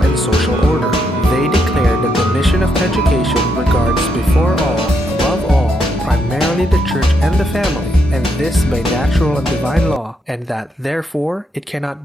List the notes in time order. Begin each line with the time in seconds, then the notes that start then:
0.02 B1 B2 D#3 F#3 A3 B3 F#4, kick, open hi-hat
0.21 A3 B3 F#4
0.31 E2 B2 D#3 G#3 A3 B3 F#4, snare, open hi-hat
0.51 F#2 B2 G#3 A3 B3 F#4
0.63 A2 B2 D#3 F#3 A3 B3 F#4, kick, open hi-hat
0.78 F#4 D#5 A#5
0.82 A3 B3 B5
0.93 F#2 B2 D#3 G#3 A3 B3 F#4 D#5 B5, snare, open hi-hat
1.12 B2 G#3 A3 B3 F#4 D#5 B5
1.23 B1 B2 D#3 F#3 A3 B3 F#4 F#5 D6, kick, open hi-hat
1.43 A3 B3 F#4 F#5 D6
1.54 E2 B2 D#3 G#3 A3 B3 F#4 F#5 D6, snare, open hi-hat
1.73 F#2 B2 G#3 A3 B3 F#4 F#5 D6
1.84 A2 B2 D#3 F#3 A3 B3 F#4 F#5 D6, kick, open hi-hat
2.03 A3 B3 F#4 F#5 D6
2.12 F#2 B2 D#3 A3 D6, snare, open hi-hat
2.16 G#3 B3 F#4 D#6
2.34 B2 G#3 A3 B3 F#4
2.45 E1 E2 B2 E3 G#3 D4 E4, kick, open hi-hat
2.63 E3 G#3 D4 E4
2.74 A1 E2 B2 C#3 E3 G#3 D4 E4, snare, open hi-hat
2.91 B1 E2 D4 E4 A#5
2.96 C#3 E3 G#3 B5
3.05 D2 E2 B2 E3 G#3 D4 E4 E5, kick, open hi-hat
3.24 E3 G#3 D4 E4 B5
3.31 A#5
3.36 B1 E2 B2 C#3 E3 G#3 D4 E4 B5, snare, open hi-hat
3.55 E2 C#3 E3 G#3 D4 E4 E5
3.66 E1 E2 B2 E3 G#3 D4 E4 B5, kick, open hi-hat
3.85 E3 G#3 D4 E4 D6
3.96 A1 E2 B2 C#3 E3 G#3 D4 E4, snare, open hi-hat
4.16 B1 E2 C#3 E3 G#3 D4 E4
4.27 D2 E2 B2 E3 G#3 D4 E4, kick, open hi-hat
4.45 E3 G#3 D4 E4
4.57 B1 E2 B2 C#3 E3 G#3 D4 E4 C#5, snare, open hi-hat
4.76 E2 C#3 E3 G#3 D4 E4 D5, snare
4.87 E1 E2 B2 E3 G#3 D4 E4 D5, kick, crash
5.07 E3 G#3 D4 E4 C#5, closed hi-hat
5.18 A1 E2 B2 E3 G#3 D4 E4, snare, closed hi-hat
5.37 B1 E3 G#3 D4 E4 D5
5.49 D2 E3 G#3 D4 E4 F#5, kick, closed hi-hat
5.68 E3 G#3 D4 E4 E5, closed hi-hat
5.80 G#1 E2 B2 E3 G#3 D4 E4, snare, closed hi-hat
5.98 E3 G#3 D4 E4 G#5, closed hi-hat
6.10 A1 A2 E3 G3 C#4 E4 A5, kick, closed hi-hat
6.29 G3 C#4 E4 F#5, closed hi-hat
6.40 D2 A2 E3 G3 C#4 E4 G5, snare, closed hi-hat
6.59 E2 G3 C#4 E4 A5
6.71 G2 E3 G3 C#4 E4 B5, kick, closed hi-hat
6.90 G3 C#4 E4 A5, closed hi-hat
7.01 D2 A2 E3 G3 C#4 E4, snare, closed hi-hat
7.20 G3 C#4 E4 G#5, closed hi-hat
7.32 E1 E2 B2 E3 G#3 D4 E4, kick, closed hi-hat
7.51 E3 G#3 D4 E4, closed hi-hat
7.63 A1 E2 B2 E3 G#3 D4 E4, snare, closed hi-hat
7.82 B1 E3 G#3 D4 E4
7.93 D2 E3 G#3 D4 E4, kick, closed hi-hat
8.12 E3 G#3 D4 E4, closed hi-hat
8.23 B1 E2 B2 E3 G#3 D4 E4, snare, closed hi-hat
8.42 E3 G#3 D4 E4, closed hi-hat
8.54 E1 E2 B2 E3 G#3 D4 E4, kick, closed hi-hat
8.73 E3 G#3 D4 E4, closed hi-hat
8.85 A1 E2 B2 E3 G#3 D4 E4, snare, closed hi-hat
9.04 B1 E3 G#3 D4 E4, kick
9.15 D2 E3 G#3 D4 E4, kick, closed hi-hat
9.34 E3 G#3 D4 E4, closed hi-hat
9.44 B1 E2 B2 E3 G#3 D4 E4 C#5, snare, closed hi-hat
9.63 G#3 D4 E4 D5, closed hi-hat
9.68 E3
9.74 A1 A2 E3 G3 C#4 C#5, kick, closed hi-hat
9.79 E4
9.93 B4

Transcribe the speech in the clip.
and social order. They declare that the mission of education regards before all, above all, primarily the church and the family, and this by natural and divine law, and that therefore it cannot